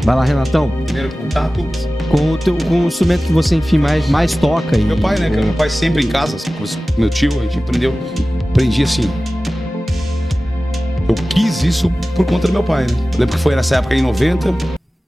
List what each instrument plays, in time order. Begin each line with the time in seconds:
Already playing: harp A3
0.01 808-style bass C2, reed electric piano D#3 A#3 C4, string section C4 A#4 D#5, harp C4, kick, closed hi-hat
0.06 reed electric piano G4
0.27 closed hi-hat
0.45 closed hi-hat
0.68 reed electric piano D#3 A#3 C4
0.72 reed electric piano G4
0.88 harp A#3, snare, closed hi-hat
1.27 reed electric piano D#3 A#3, closed hi-hat
1.32 808-style bass A#1, reed electric piano C4
1.36 reed electric piano G4
1.55 kick
1.74 harp C5, closed hi-hat
2.00 snare
2.17 snare, closed hi-hat
2.41 closed hi-hat
2.60 harp C4, snare, closed hi-hat
2.80 reed electric piano A#3 D#4
2.85 reed electric piano C4 G4
3.03 808-style bass D2, kick, open hi-hat
3.45 808-style bass C2, harp A#3, kick, closed hi-hat
3.88 closed hi-hat
4.10 reed electric piano D#3 A#3 C4, kick
4.14 reed electric piano G4
4.31 harp C5, snare, closed hi-hat
4.57 snare
4.69 reed electric piano D#3 A#3
4.74 808-style bass A#1, reed electric piano C4, snare, closed hi-hat
4.78 reed electric piano G4
4.98 kick
5.16 harp C4, closed hi-hat
5.42 snare
5.59 closed hi-hat
5.81 reed electric piano D#3 A#3 C4
5.86 reed electric piano F4
6.02 harp A#3, closed hi-hat
6.24 reed electric piano D#3 A#3 C4, closed hi-hat
6.28 reed electric piano G4
6.45 snare, closed hi-hat
6.71 snare
6.88 808-style bass C2, string section A3 F4 C5, harp C5, kick, closed hi-hat
7.12 closed hi-hat
7.31 closed hi-hat
7.53 reed electric piano F3 A3 C4
7.57 reed electric piano A4
7.73 harp C4, snare, closed hi-hat
8.12 reed electric piano F3 A3
8.16 808-style bass C2, reed electric piano C4, closed hi-hat
8.21 reed electric piano A4
8.40 kick
8.59 harp A3, closed hi-hat
8.85 snare
9.02 snare, closed hi-hat
9.26 closed hi-hat
9.45 harp C5, snare, closed hi-hat
9.65 reed electric piano F3 A3
9.71 reed electric piano C4 A4
9.88 808-style bass D2, kick, open hi-hat
10.31 808-style bass C2, harp C4, kick, closed hi-hat
10.74 closed hi-hat
10.96 reed electric piano F3 A3 C4, kick
11.00 reed electric piano A4
11.17 harp A3, snare, closed hi-hat
11.43 snare
11.56 reed electric piano F3 A3, closed hi-hat
11.60 808-style bass C2, reed electric piano C4, snare
11.65 reed electric piano A4
11.84 kick
12.03 harp C5, closed hi-hat
12.28 snare
12.46 closed hi-hat
12.68 reed electric piano F3 A3 C4
12.72 reed electric piano G4
12.88 808-style bass C2, harp C4, closed hi-hat
13.11 reed electric piano F3 A3 C4, closed hi-hat
13.15 reed electric piano A4
13.31 808-style bass D#2, snare, closed hi-hat
13.74 808-style bass C2, string section A#3 D#4, harp A#3, clean electric guitar G4, kick, closed hi-hat
13.98 closed hi-hat
14.17 closed hi-hat
14.39 reed electric piano D#3 A#3 C4, clean electric guitar A#4
14.44 reed electric piano G4
14.60 harp C5, snare, closed hi-hat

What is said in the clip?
Vai lá, Renatão. Primeiro contato. Com o, teu, com o instrumento que você, enfim, mais, mais toca. E, Meu pai, né, cara? Meu pai sempre em casa, meu tio, a gente aprendeu. Aprendi assim. Eu quis isso por conta do meu pai, né? Eu lembro que foi nessa época, em 90.